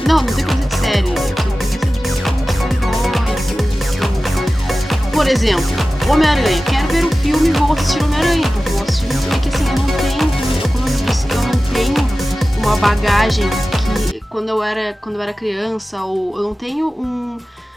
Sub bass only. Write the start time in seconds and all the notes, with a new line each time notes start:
0.18 F#1
0.28 F#1
0.62 F#1
0.72 F#1
1.06 F#1
1.16 F#1
1.50 F#1
1.60 F#1
1.94 F#1
2.05 F#1
2.38 F#1
2.49 F#1
2.82 F#1
2.93 F#1
3.26 F#1
3.37 F#1
3.70 F#1
3.81 F#1
4.14 F#1
4.25 F#1
4.58 F#1
4.69 F#1
5.03 F#1
5.13 F#1
5.47 F#1
5.57 F#1
5.91 F#1
6.02 F#1
6.35 F#1
6.46 F#1
6.79 F#1
6.90 F#1
7.23 F#1
7.34 F#1
7.67 F#1
7.78 F#1
8.11 F#1
8.22 F#1
8.56 F#1
8.66 F#1
9.00 F#1
9.10 F#1
9.44 F#1
9.55 F#1
9.88 F#1
9.99 F#1
10.32 F#1
10.43 F#1
10.76 F#1
10.87 F#1
11.20 F#1
11.31 F#1
11.64 F#1
11.75 F#1
12.09 F#1
12.19 F#1
12.53 F#1
12.63 F#1
12.97 F#1
13.08 F#1
13.41 F#1
13.52 F#1
13.85 F#1
13.96 F#1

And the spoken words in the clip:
Não, não tenho preguiça de série. Eu tenho preguiça de filme de super-herói, coisas assim, mas. Por exemplo, Homem-Aranha. Quero ver o filme, vou assistir Homem-Aranha, porque vou assistir um filme. É que assim, eu não tenho, como eu, como eu disse, eu não tenho uma bagagem que quando eu era, quando eu era criança, ou eu não tenho um.